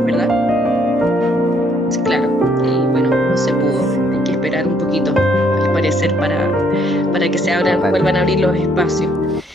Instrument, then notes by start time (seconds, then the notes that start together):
grand piano
Already playing: A#2 A#3 C4 C5
0.13 D4 D5
0.30 F5
0.49 A#3 D#5
0.65 C4 D5
0.84 D4
1.01 F3 A#4
1.20 A#3
1.37 C4
1.56 D4
1.88 A#3
2.06 C4 A4
2.23 D4
2.41 C3 G4
2.60 C4
2.78 D4
2.95 C4 A#4
3.12 C5
3.29 G3
3.47 D4
3.62 C4
3.81 G3
3.97 C4
4.14 D4
4.33 C4
4.65 G3
4.84 D4
5.01 C4
5.16 G2 C5
5.34 G3
5.51 D4
5.68 F4
6.03 G3
6.18 D4 D5
6.38 F4 C5
6.47 C5
6.53 D3 A#4
6.72 G3
6.91 D4
7.08 F4
7.44 G3
7.61 D4 A4
7.81 F4 A#4
8.00 D#2 A4
8.22 G3
8.41 D#4
8.59 F4
8.77 G4
8.98 G3
9.17 D#4
9.36 F4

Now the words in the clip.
¿verdad? claro, y bueno, no se pudo, hay que esperar un poquito, al parecer, para, para que se abran, vuelvan a abrir los espacios.